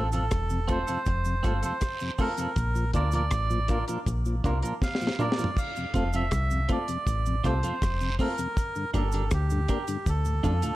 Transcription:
Already playing: fingered electric bass A1
0.12 tonewheel organ F2 C3, clean electric guitar C4 F4 A4, melodica A4, closed hi-hat, cabasa
0.31 fingered electric bass E1, kick, cross-stick, closed hi-hat, cabasa
0.50 tonewheel organ F2 C3, cabasa
0.68 tonewheel organ A3 C4 F4, clean electric guitar C4 F4 A4, kick, closed hi-hat, cabasa
0.72 melodica C5
0.87 tonewheel organ F2 C3, clean electric guitar C4 F4 A4, closed hi-hat, cabasa
1.06 fingered electric bass F1, kick, closed hi-hat, cabasa
1.25 tonewheel organ F2 C3, cabasa
1.43 fingered electric bass G1, tonewheel organ A3 C4 F4, clean electric guitar C4 F4 A4, kick, cross-stick, closed hi-hat, cabasa
1.62 tonewheel organ F2 C3, clean electric guitar C4 F4 A4, melodica C5, closed hi-hat, cabasa
1.81 kick, cross-stick, closed hi-hat, cabasa, long guiro
2.00 tonewheel organ F2 C3, cabasa
2.14 melodica C5
2.18 tonewheel organ A3 C4 F4, clean electric guitar C4 F4 A4, melodica A#4, kick, open hi-hat, cabasa
2.37 tonewheel organ F2 C3, clean electric guitar C4 F4 A4, closed hi-hat, cabasa
2.56 fingered electric bass A#1, kick, closed hi-hat, cabasa
2.75 tonewheel organ A#2 F3, cabasa
2.93 fingered electric bass D2, tonewheel organ A#3 D4 F4, clean electric guitar D4 F4 A#4, melodica D5, kick, closed hi-hat, cabasa
3.12 tonewheel organ A#2 F3, clean electric guitar D4 F4 A#4, melodica D5, closed hi-hat, cabasa
3.31 fingered electric bass A1, kick, cross-stick, closed hi-hat, cabasa
3.50 tonewheel organ A#2 F3, cabasa
3.68 tonewheel organ A#3 D4 F4, clean electric guitar D4 F4 A#4, kick, closed hi-hat, cabasa
3.88 tonewheel organ A#2 F3, clean electric guitar D4 F4 A#4, closed hi-hat, cabasa
4.06 fingered electric bass A#1, kick, closed hi-hat, cabasa
4.25 tonewheel organ A#2 F3, cabasa
4.44 fingered electric bass C2, tonewheel organ A#3 D4 F4, clean electric guitar D4 F4 A#4, kick, closed hi-hat, cabasa
4.62 tonewheel organ A#2 F3, clean electric guitar D4 F4 A#4, closed hi-hat, cabasa
4.82 melodica F5, kick, snare, cabasa, long guiro
4.95 snare
5.01 tonewheel organ A#2 F3, cabasa
5.07 snare
5.19 tonewheel organ A#3 D4 F4, clean electric guitar D4 F4 A#4, melodica D5, mid tom, cabasa
5.32 snare
5.38 tonewheel organ A#2 F3, clean electric guitar D4 F4 A#4, cabasa
5.44 floor tom
5.57 melodica F5, kick, crash, cabasa
5.76 tonewheel organ F2 C3, cabasa
5.94 fingered electric bass F1, tonewheel organ A3 C4 F4, clean electric guitar C4 F4 A4, kick, closed hi-hat, cabasa
6.13 tonewheel organ F2 C3, clean electric guitar C4 F4 A4, melodica E5, closed hi-hat, cabasa
6.31 fingered electric bass C2, kick, cross-stick, closed hi-hat, cabasa
6.51 tonewheel organ F2 C3, cabasa
6.69 tonewheel organ A3 C4 F4, clean electric guitar C4 F4 A4, melodica D5, kick, closed hi-hat, cabasa
6.88 tonewheel organ F2 C3, closed hi-hat, cabasa
7.07 fingered electric bass A1, kick, closed hi-hat, cabasa
7.26 tonewheel organ F2 C3, cabasa
7.44 fingered electric bass C2, tonewheel organ A3 C4 F4, clean electric guitar C4 F4 A4, melodica C5, kick, cross-stick, closed hi-hat, cabasa
7.63 tonewheel organ F2 C3, clean electric guitar C4 F4 A4, closed hi-hat, cabasa
7.82 fingered electric bass F1, kick, cross-stick, closed hi-hat, cabasa, long guiro
8.01 tonewheel organ F2 C3, cabasa
8.19 tonewheel organ A3 C4 F4, clean electric guitar C4 F4 A4, melodica A#4, kick, open hi-hat, cabasa
8.38 tonewheel organ F2 C3, closed hi-hat, cabasa
8.57 kick, closed hi-hat, cabasa
8.75 tonewheel organ G2 D3, cabasa
8.94 fingered electric bass G1, tonewheel organ A#3 D4 G4, clean electric guitar D4 G4 A#4, melodica A4, kick, closed hi-hat, cabasa
9.12 tonewheel organ G2 D3, clean electric guitar D4 G4 A#4, closed hi-hat, cabasa
9.31 fingered electric bass D2, melodica G4, kick, cross-stick, closed hi-hat, cabasa
9.50 tonewheel organ G2 D3, cabasa
9.68 tonewheel organ A#3 D4 G4, clean electric guitar D4 G4 A#4, kick, closed hi-hat, cabasa
9.88 tonewheel organ G2 D3, closed hi-hat, cabasa
10.06 fingered electric bass D2, melodica A4, kick, closed hi-hat, cabasa
10.25 tonewheel organ D2 A2, cabasa
10.43 fingered electric bass F2, tonewheel organ A3 D4 F4, clean electric guitar D4 F4 A4, kick, closed hi-hat, cabasa
10.62 tonewheel organ D2 A2, clean electric guitar D4 F4 A4, closed hi-hat, cabasa

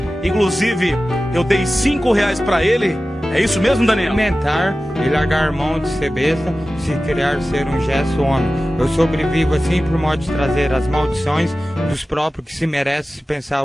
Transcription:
Already playing: nylon-string guitar B3 D4 G4
0.03 upright bass E2, nylon-string guitar E3
0.07 grand piano D4
0.24 upright bass E2
0.29 grand piano F#4
0.46 nylon-string guitar B3 D4 G4
0.71 grand piano G4
0.88 upright bass B1, nylon-string guitar B2, grand piano A4
1.09 nylon-string guitar B3 D4 G4, grand piano G4
1.52 nylon-string guitar F#3 A#3 C4, grand piano F#4
1.73 upright bass G#1, nylon-string guitar G#2
1.95 upright bass G#1, grand piano F4
2.17 nylon-string guitar F#3 A#3 C4, grand piano D#4
2.39 grand piano F#4
2.59 upright bass D#2, nylon-string guitar D#3
2.80 nylon-string guitar F#3 A#3 C4
3.22 nylon-string guitar B3 E4 A4
3.44 upright bass G1, nylon-string guitar G3
3.48 grand piano D4
3.67 upright bass G1, grand piano F#4
3.87 nylon-string guitar B3 E4 A4
4.10 grand piano G4
4.29 upright bass D2, nylon-string guitar D3, grand piano A4
4.52 nylon-string guitar B3 E4 A4, grand piano G4
4.90 grand piano G4
4.95 nylon-string guitar E3 A#3 D#4, grand piano F#4
5.17 upright bass F#1, nylon-string guitar F#2
5.37 upright bass F#1, grand piano E4
5.59 nylon-string guitar E3 A#3 D#4, grand piano D#4
5.83 grand piano F#4
6.01 upright bass C#2, nylon-string guitar C#3
6.24 nylon-string guitar E3 A#3 D#4
6.66 nylon-string guitar E3 A3 C4
6.87 upright bass F1, nylon-string guitar F2, grand piano D4
7.08 upright bass F1, grand piano F4
7.31 nylon-string guitar E3 A3 C4
7.52 grand piano G4
7.72 upright bass C2, nylon-string guitar C3, grand piano A4
7.93 nylon-string guitar E3 A3 C4, grand piano G4
8.37 nylon-string guitar E3 A#3 C#4, grand piano F#4
8.57 upright bass F#1, nylon-string guitar F#2
8.79 upright bass F#1, grand piano E4
9.00 nylon-string guitar E3 A#3 C#4, grand piano D#4
9.23 grand piano F#4
9.42 upright bass C#2, nylon-string guitar C#3
9.64 nylon-string guitar E3 A#3 C#4
10.27 upright bass B1, nylon-string guitar B2 F#3 A3 D4, grand piano D4
10.48 upright bass B1, grand piano F#4
10.70 nylon-string guitar F#3 A3 D4
10.93 grand piano A4
11.12 upright bass F#2, nylon-string guitar F#2
11.35 nylon-string guitar F#3 A3 D4
11.76 nylon-string guitar E3 A#3 D4, grand piano D4

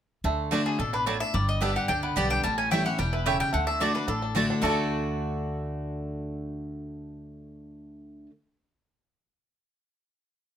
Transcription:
0.24 upright bass D2, steel-string acoustic guitar D3, five-string banjo A3
0.51 steel-string acoustic guitar D3 A3 D4 F#4, mandolin A3 F#4 D5 A5, five-string banjo D4
0.66 five-string banjo D4, mandolin G#4
0.79 upright bass A1, steel-string acoustic guitar B2, five-string banjo D4, mandolin A4
0.93 five-string banjo D4, mandolin B4
1.06 steel-string acoustic guitar A2, mandolin A3 F#4 C#5 D5 A5, five-string banjo D4
1.20 five-string banjo D4, mandolin E5
1.34 upright bass G1, steel-string acoustic guitar G2, five-string banjo G3, mandolin D5
1.49 mandolin D#5
1.61 steel-string acoustic guitar G3 B3 D4 G4, mandolin B3 G4 D5 E5 G5, five-string banjo D4
1.76 five-string banjo G4, mandolin F#5
1.88 upright bass C#2, steel-string acoustic guitar D3, five-string banjo D4, mandolin G5
2.03 five-string banjo B3, mandolin B4
2.16 upright bass B1, steel-string acoustic guitar G3 B3 D4 G4, mandolin B3 G4 D5 G5, five-string banjo G4
2.30 five-string banjo D4, mandolin G5
2.44 upright bass A1, steel-string acoustic guitar A2, five-string banjo G3, mandolin A5
2.58 five-string banjo C#4, mandolin G#5
2.71 steel-string acoustic guitar E3 G3 C#4 E4, mandolin A3 E4 C#5 G5, five-string banjo E4
2.85 steel-string acoustic guitar C#4 E4, five-string banjo G4, mandolin F#5
2.99 upright bass E1, steel-string acoustic guitar B2, five-string banjo G3, mandolin G5
3.13 five-string banjo E4, mandolin B4
3.26 steel-string acoustic guitar C#3, mandolin A3 E4 C#5 E5 G5, five-string banjo G4
3.40 five-string banjo G3, mandolin G5
3.53 upright bass D2, steel-string acoustic guitar D3, five-string banjo A3, mandolin F#5
3.67 five-string banjo D4, mandolin E5
3.80 steel-string acoustic guitar D3 A3 D4 F#4, mandolin A3 F#4 D5 A5, five-string banjo D4
3.94 five-string banjo D4, steel-string acoustic guitar D4 F#4, mandolin B4
4.08 upright bass A1, steel-string acoustic guitar A2, five-string banjo D4, mandolin A4
4.22 five-string banjo D4
4.35 steel-string acoustic guitar D3 A3 D4 F#4, mandolin A3 F#4 D5 A5, five-string banjo D4
4.50 five-string banjo D4
4.62 upright bass D2, steel-string acoustic guitar D3 A3 D4 F#4, mandolin A3 F#4 A4 D5 A5, five-string banjo A3 D4
4.67 five-string banjo F#4 A4

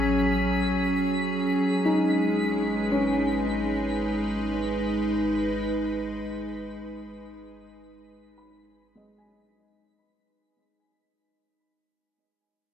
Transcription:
Already playing: analog synth bass A1, ambient pad F#3 C#4 G#4, synth texture B6
1.65 analog synth bass G#1, ambient pad G#3
1.85 felt piano D#4
2.48 ambient pad B4
2.53 ambient pad D#4
2.91 felt piano C#4
8.38 felt piano B5
8.95 felt piano G#3 D#5
9.18 felt piano G#5

